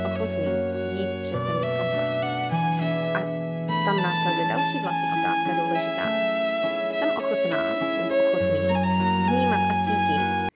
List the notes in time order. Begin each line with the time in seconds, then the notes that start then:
Already playing: F#2 A#3 C#4 E4 F#4 G#4 E5
0.16 C#5
0.45 A#3 C#4 F#4
0.75 F#4 C#5
1.33 B2 D5
1.62 A3 E5
1.92 A3 D4 F#4
2.22 D4 F#5
2.51 E3 G#5
2.80 B3 D4 G#4 E5
3.68 A3 B5
3.98 A5
4.27 C#4 E4 G#4
4.57 A5
4.87 G#5
5.16 E4
5.45 C#4 E4 G#4
5.75 E5
6.04 A3
6.63 C#4 E4 G#4
6.93 E5
7.22 C#5
7.51 E4 E5
7.80 C#4 E4 G#4
8.10 C#5
8.40 F#2
8.69 A#5
8.75 G#5
8.83 A#5
8.98 A#3 E4 F#4
9.28 G#5
9.86 E4 G#5
10.16 A#3 E4 F#4